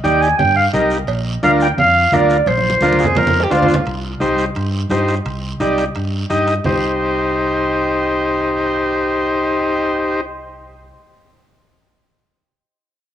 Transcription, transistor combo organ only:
0.04 0.28 D#4 medium
0.04 0.28 G4 medium
0.04 0.29 D5 medium
0.73 0.98 D#4 medium
0.73 0.98 G4 medium
0.73 0.98 A#4 medium
1.43 1.67 D4 medium
1.43 1.67 F4 medium
1.43 1.68 A#4 medium
2.13 2.37 D4 medium
2.13 2.37 F4 medium
2.13 2.37 A#4 medium
2.82 3.06 D4 medium
2.82 3.06 F4 medium
2.82 3.07 A#4 medium
3.51 3.75 D4 medium
3.51 3.76 F4 medium
3.51 3.76 C5 medium
4.20 4.45 D#4 medium
4.20 4.45 G4 medium
4.20 4.45 C5 medium
4.90 5.15 D#4 medium
4.90 5.15 G4 medium
4.90 5.15 C5 medium
5.60 5.84 D#4 medium
5.60 5.85 G4 medium
5.60 5.85 D5 medium
6.30 6.54 D#4 medium
6.30 6.54 G4 medium
6.30 6.55 D#5 medium
6.66 10.21 D#4 medium
6.66 10.21 G4 medium
6.66 10.21 C5 medium

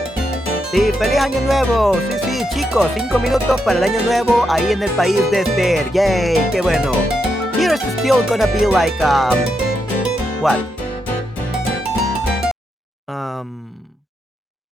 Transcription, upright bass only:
0.16 0.63 D2 medium
0.76 1.23 G1 medium
1.34 1.81 C2 medium
1.92 2.40 G1 medium
2.51 2.99 C#2 medium
3.10 3.58 G1 medium
3.69 4.17 G1 medium
4.28 4.76 D2 medium
4.87 5.34 E1 medium
5.46 5.94 B1 medium
6.05 6.52 A1 medium
6.65 7.12 E1 medium
7.24 7.71 D2 medium
7.83 8.30 A1 medium
8.42 8.65 G1 medium
8.70 8.96 D2 medium
9.00 9.26 C2 medium
9.30 9.55 B1 medium
9.59 10.07 A1 medium
10.18 10.66 D2 medium
10.78 11.06 G1 medium
11.07 11.36 A1 medium
11.37 11.66 B1 medium
11.67 11.94 G1 medium
11.95 12.23 C2 medium
12.24 12.51 D2 medium

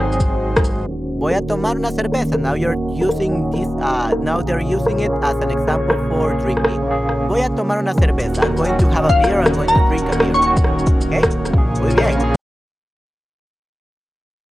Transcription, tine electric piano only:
0.00 0.89 F#3 medium
0.00 0.89 C4 medium
0.00 0.89 G#4 loud
0.83 1.48 D#3 medium
0.87 1.52 C#4 medium
0.91 1.54 F#4 medium
1.49 2.59 D#3 medium
1.53 2.63 C#4 medium
1.53 2.65 F#4 medium
2.60 3.26 D#3 medium
2.65 3.29 C#4 medium
2.65 3.31 F#4 medium
3.27 4.38 D#3 medium
3.31 4.40 C#4 medium
3.35 4.43 F#4 medium
4.38 5.04 C#3 medium
4.38 5.07 A#3 medium
4.46 5.09 G#4 medium
5.05 6.15 C#3 medium
5.05 6.18 A#3 medium
5.13 6.20 G#4 medium
6.16 6.81 C#3 medium
6.16 6.85 A#3 medium
6.24 6.87 G#4 medium
6.83 7.51 C#3 medium
6.87 7.53 A#3 medium
6.87 7.55 G#4 medium
7.94 8.59 D#3 medium
7.94 8.63 C#4 medium
8.02 8.65 F#4 medium
8.61 9.71 D#3 medium
8.65 9.74 C#4 medium
8.69 9.76 F#4 loud
9.72 10.37 D#3 medium
9.76 10.41 C#4 medium
9.76 10.43 F#4 medium
10.39 11.50 D#3 medium
10.39 11.52 C#4 medium
10.47 11.54 F#4 loud
11.50 12.15 C#3 medium
11.54 12.19 A#3 medium
11.54 12.21 G#4 medium
12.16 12.36 C#3 loud
12.16 12.36 A#3 medium
12.24 12.36 G#4 loud

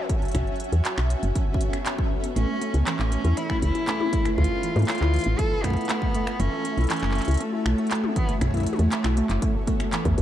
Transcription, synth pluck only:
2.36 2.44 A3 medium
2.49 2.53 A3 medium
2.61 2.69 A3 loud
2.74 2.79 A3 medium
2.87 2.91 E3 medium
2.99 3.07 A3 loud
3.12 3.20 A3 medium
3.25 3.32 E4 loud
3.37 3.42 E3 medium
3.50 3.57 A3 medium
3.62 3.67 A3 medium
3.75 3.80 E4 medium
3.88 3.95 A3 loud
4.00 4.12 E4 medium
4.13 4.20 A3 medium
4.25 4.30 A3 medium
4.38 4.46 A3 loud
4.51 4.55 A3 medium
4.63 4.68 E3 medium
4.76 4.83 A3 loud
4.88 4.96 A3 medium
5.01 5.09 E4 loud
5.14 5.18 E3 medium
5.26 5.34 A3 medium
5.39 5.43 A3 medium
5.51 5.56 E4 medium
5.64 5.72 A3 loud
5.77 5.88 E4 medium
5.89 5.97 A3 medium
6.02 6.06 A3 medium
6.14 6.22 A3 loud
6.40 6.44 E3 medium
6.52 6.60 A3 loud
6.65 6.72 A3 medium
6.77 6.85 E4 loud
6.90 6.95 E3 medium
7.03 7.10 A3 medium
7.15 7.20 A3 medium
7.28 7.32 E4 medium
7.40 7.48 A3 loud
7.53 7.65 E4 medium
7.66 7.73 A3 medium
7.78 7.83 A3 medium
7.91 7.99 A3 loud
8.04 8.08 A3 medium
8.16 8.21 E3 medium
8.29 8.36 A3 loud
8.41 8.49 A3 medium
8.54 8.62 E4 loud
8.67 8.71 E3 medium
8.79 8.87 A3 medium
8.92 8.96 A3 medium
9.04 9.09 E4 medium
9.17 9.25 A3 loud
9.30 9.41 E4 medium
9.42 9.50 A3 medium
9.55 9.59 A3 medium
9.67 9.75 A3 loud
9.80 9.85 A3 medium
9.93 9.97 E3 medium
10.05 10.13 A3 loud
10.18 10.21 A3 medium

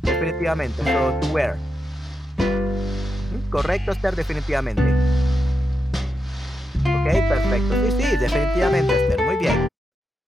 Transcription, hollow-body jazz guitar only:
0.07 0.85 F4 soft
0.07 0.86 A4 soft
0.07 0.86 C5 medium
0.81 2.38 D3 soft
0.85 2.39 C4 soft
0.85 2.38 F4 soft
0.85 0.91 A4 medium
0.85 2.37 C5 medium
0.85 3.17 F5 medium
0.92 2.39 A4 medium
2.38 4.76 G3 soft
2.38 4.76 D4 soft
2.38 4.76 F4 soft
2.38 4.76 B4 medium
4.77 7.71 B3 soft
4.77 8.02 D4 soft
6.85 7.07 F4 medium
7.15 7.52 E4 medium
7.44 7.86 G3 soft
7.72 7.99 B3 medium
8.03 8.24 D4 medium
8.32 8.69 E4 medium
8.62 9.04 G4 medium
8.89 9.17 B4 medium
9.18 9.41 A4 medium
9.44 9.69 E3 soft
9.48 9.69 A#3 soft
9.48 9.69 D4 soft
9.48 9.54 A#4 medium
9.55 9.69 G4 soft

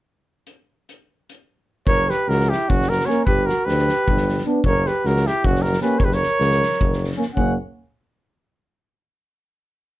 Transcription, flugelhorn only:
1.88 2.11 A#4 medium
2.09 2.31 G4 medium
2.30 2.52 F#4 medium
2.51 2.70 E4 medium
2.68 2.92 C#4 medium
2.90 3.11 F#4 medium
3.09 3.27 A#4 medium
3.27 3.49 G4 medium
3.47 3.68 F#4 medium
3.66 4.45 G4 medium
4.65 4.88 A#4 medium
4.87 5.06 G4 medium
5.05 5.28 F#4 medium
5.26 5.46 E4 medium
5.44 5.64 C#4 medium
5.62 5.80 F#4 medium
5.80 6.00 G4 medium
5.98 6.06 A#4 medium
6.05 6.15 G4 medium
6.13 7.16 A#4 medium
7.37 7.56 C#4 medium

